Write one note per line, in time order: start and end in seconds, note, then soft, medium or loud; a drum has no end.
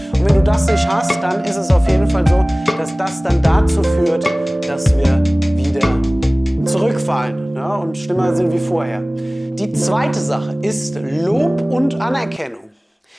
0.00 0.31 G3 soft
0.00 0.31 A#3 soft
0.00 0.31 D4 medium
0.00 0.29 D5 medium
0.00 0.30 E5 medium
0.13 0.28 C2 medium
0.13 closed hi-hat soft
0.29 0.84 D2 loud
0.29 1.84 E3 medium
0.29 1.83 F3 medium
0.29 1.84 C4 medium
0.29 0.70 D5 medium
0.29 kick loud
0.29 closed hi-hat medium
0.53 closed hi-hat soft
0.68 1.43 F5 loud
0.68 closed hi-hat medium
0.90 closed hi-hat soft
1.09 cross-stick loud
1.09 closed hi-hat medium
1.31 closed hi-hat soft
1.47 closed hi-hat medium
1.70 kick medium
1.70 closed hi-hat medium
1.86 2.57 C2 medium
1.86 3.41 E3 medium
1.86 3.41 A#3 medium
1.86 3.42 D4 medium
1.86 2.24 E5 medium
1.86 closed hi-hat medium
2.10 closed hi-hat soft
2.26 3.01 G5 medium
2.26 kick loud
2.26 closed hi-hat medium
2.49 closed hi-hat soft
2.66 cross-stick loud
2.66 closed hi-hat medium
2.88 closed hi-hat soft
3.07 closed hi-hat medium
3.29 3.44 C2 medium
3.29 closed hi-hat soft
3.45 3.99 D2 loud
3.45 4.60 F3 medium
3.45 4.60 C4 soft
3.45 4.61 E4 medium
3.45 3.86 A4 medium
3.45 kick loud
3.45 closed hi-hat medium
3.69 closed hi-hat soft
3.84 4.25 C5 medium
3.84 closed hi-hat medium
4.06 closed hi-hat soft
4.23 5.78 D5 medium
4.23 cross-stick loud
4.23 closed hi-hat medium
4.47 closed hi-hat soft
4.62 closed hi-hat medium
4.86 kick medium
4.86 closed hi-hat medium
5.04 5.72 E2 medium
5.04 5.78 G3 medium
5.04 5.79 A#3 soft
5.04 5.79 D4 medium
5.04 closed hi-hat medium
5.25 closed hi-hat soft
5.42 closed hi-hat medium
5.64 closed hi-hat soft
5.81 6.17 A1 loud
5.81 6.57 G3 medium
5.81 6.58 C4 medium
5.81 6.58 E4 medium
5.81 cross-stick loud
5.81 closed hi-hat medium
6.04 closed hi-hat soft
6.22 6.56 C2 loud
6.22 closed hi-hat medium
6.46 closed hi-hat soft
6.58 8.14 D3 medium
6.58 8.15 A3 medium
6.64 8.17 F4 medium
6.64 8.18 C5 medium
8.15 9.72 C3 medium
8.15 9.73 A#3 medium
8.21 9.75 E4 medium
8.21 9.76 C5 medium
9.73 11.30 D3 medium
9.73 11.31 A3 medium
9.79 11.33 F4 medium
9.79 11.34 C5 medium
11.31 12.37 E3 medium
11.31 12.37 A#3 medium
11.37 12.37 G4 medium
11.37 12.37 D5 medium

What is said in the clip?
Und wenn du das nicht hast, dann ist es auf jeden Fall so, dass das dann dazu führt, dass wir wieder zurückfallen ja, und schlimmer sind wie vorher. Die zweite Sache ist Lob und Anerkennung.